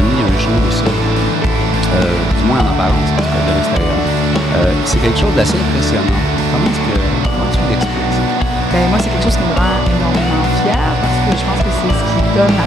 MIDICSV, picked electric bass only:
0, 0, Header, 1, 2, 480
1, 0, Start_track
1, 0, Key_signature, 2, "major"
1, 0, Tempo, 580833
1, 231, Time_signature, 4, 2, 24, 8
1, 10457, End_track
2, 0, Start_track
2, 0, Title_t, "Picked electric bass"
2, 0, Program_c, 0, 34
2, 0, Note_on_c, 0, 33, 89
2, 129, Note_off_c, 0, 33, 0
2, 234, Note_on_c, 0, 33, 79
2, 1048, Note_off_c, 0, 33, 0
2, 1200, Note_on_c, 0, 33, 77
2, 1399, Note_off_c, 0, 33, 0
2, 1424, Note_on_c, 0, 33, 91
2, 2038, Note_off_c, 0, 33, 0
2, 2155, Note_on_c, 0, 38, 91
2, 2969, Note_off_c, 0, 38, 0
2, 3113, Note_on_c, 0, 38, 80
2, 3315, Note_off_c, 0, 38, 0
2, 3344, Note_on_c, 0, 38, 89
2, 3958, Note_off_c, 0, 38, 0
2, 4076, Note_on_c, 0, 38, 99
2, 4890, Note_off_c, 0, 38, 0
2, 5031, Note_on_c, 0, 38, 71
2, 5234, Note_off_c, 0, 38, 0
2, 5270, Note_on_c, 0, 38, 86
2, 5678, Note_off_c, 0, 38, 0
2, 5752, Note_on_c, 0, 37, 68
2, 5858, Note_off_c, 0, 37, 0
2, 5880, Note_on_c, 0, 35, 75
2, 5983, Note_off_c, 0, 35, 0
2, 5989, Note_on_c, 0, 35, 97
2, 6807, Note_off_c, 0, 35, 0
2, 6952, Note_on_c, 0, 35, 75
2, 7156, Note_off_c, 0, 35, 0
2, 7194, Note_on_c, 0, 35, 91
2, 7806, Note_off_c, 0, 35, 0
2, 7912, Note_on_c, 0, 35, 88
2, 8730, Note_off_c, 0, 35, 0
2, 8874, Note_on_c, 0, 35, 72
2, 9078, Note_off_c, 0, 35, 0
2, 9110, Note_on_c, 0, 35, 82
2, 9725, Note_off_c, 0, 35, 0
2, 9839, Note_on_c, 0, 33, 94
2, 10457, Note_off_c, 0, 33, 0
2, 10457, End_track
0, 0, End_of_file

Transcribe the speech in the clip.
mis un genou au sol. Euh, du moins en apparence, en tout cas, de l'extérieur. Euh, c'est quelque chose d'assez impressionnant. Comment est-ce que comment tu l'expliques ça? Ben moi, c'est quelque chose qui me rend énormément fière parce que je pense que c'est ce qui donne la